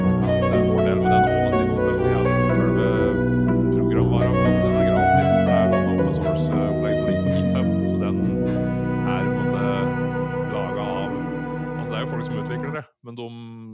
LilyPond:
<<
  \new Staff \with { instrumentName = "Violin" } { \time 4/4 \key b \major \tempo 4 = 116 r8 dis''16 cis''16 dis''8 e''8 fis''8 dis''8 cis''8 b'8 | g'8 cis''8 b'2~ b'8 r8 | r8 dis''16 cis''16 dis''8 e''8 fis''8 e''8 dis''8 cis''8 | b'8 e''8 dis''2~ dis''8 r8 |
b'1~ | b'1 | }
  \new Staff \with { instrumentName = "Grand piano" } { \time 4/4 \key b \major \tuplet 3/2 { b,,8 fis,8 b8 fis'8 a'8 fis'8 b,,8 fis,8 b8 fis'8 a'8 fis'8 } | \tuplet 3/2 { b,,8 b,8 b8 e'8 g'8 e'8 b,,8 b,8 b8 e'8 g'8 e'8 } | \tuplet 3/2 { b,,8 fis,8 b8 dis'8 fis'8 dis'8 fis,8 cis8 ais8 cis'8 fis'8 cis'8 } | \tuplet 3/2 { dis,8 dis8 b8 dis'8 fis'8 dis'8 fis,8 cis8 ais8 e'8 fis'8 e'8 } |
<b,, b, b dis' fis' dis''>1~ | <b,, b, b dis' fis' dis''>1 | }
  \new Staff \with { instrumentName = "Viola" } { \time 4/4 \key b \major r4 fis'4 r4 fis'4 | r4 e'4 r4 e'4 | r4 b4 r4 ais4 | r4 b4 r4 ais4 |
b1~ | b1 | }
  \new Staff \with { instrumentName = "Cello" } { \clef bass \time 4/4 \key b \major r4 a4 r4 a4 | r4 g4 r4 g4 | r4 fis4 r4 fis4 | r4 fis4 r4 e4 |
dis1~ | dis1 | }
>>